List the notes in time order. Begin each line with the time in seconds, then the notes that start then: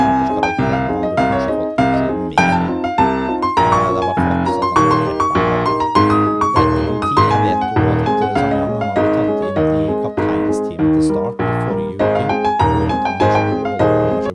0.00 C2 C3 G#5
0.29 C4 D#4 G#4
0.43 G5
0.58 C2 C3
0.73 F5
0.88 C4 D#4 G#4
1.03 D#5
1.17 C2 C3 F5
1.32 C#5
1.48 C4 D#4 G#4 D#5
1.78 C2 C3 F5
1.94 D#5
2.08 C4 D#4 G#4
2.38 F1 F2 G5
2.52 A5
2.68 C4 D#4 F4
2.84 F5
2.98 C2 C3 A5
3.28 C4 D#4 F4
3.42 C6
3.57 A#1 A#2 A#5
3.72 C#6
3.87 A#3 C#4 F4
4.02 G#5
4.17 F1 F2
4.46 A#3 C#4 F4 A#5
4.62 C6
4.76 D#1 D#2 C#6
4.91 C6
5.06 A#3 D#4 G4
5.20 C#6
5.35 A#1 A#2
5.66 A#3 D#4 G4 C6
5.80 A#5
5.95 G#1 G#2 C6
6.10 D#6
6.26 G#3 D#4 G#4
6.41 C#6
6.56 D#1 D#2 C6
6.87 G#3 D#4 G#4
7.02 D#6
7.17 G#1 G#2 C6
7.31 G#5
7.47 G#3 C4 G#4
7.61 F#5
7.76 D#1 D#2
8.06 G#3 C4 G#4 G#5
8.22 F#5
8.35 C#2 C#3 F5
8.51 D#5
8.66 G#3 C#4 G#4
8.81 F5
8.96 G#1 G#2 D#5
9.28 G#3 C#4 G#4
9.42 C#5
9.56 D#2 D#3 D#5
9.88 G#3 C4 G#4
10.17 G#1 G#2
10.48 G#3 C4 G#4
10.79 D#2 D#3
11.09 G3 A#3 A#4
11.39 A#1 A#2
11.70 G3 A#3 A#4
11.99 G#1 G#2 G#4 C5 D#5
12.15 F5
12.29 G#3 C4 G#4 G5
12.45 G#5
12.60 D#1 D#2 A#5
12.89 G#3 C4 G#4 G#5
13.05 G5
13.20 G#1 G#2 C5 D#5 G#5
13.35 G5
13.51 G#3 C4 G#4
13.65 F5
13.79 D#1 D#2 G#4 C5 D#5
14.10 G#3 C4 G#4
14.25 C#5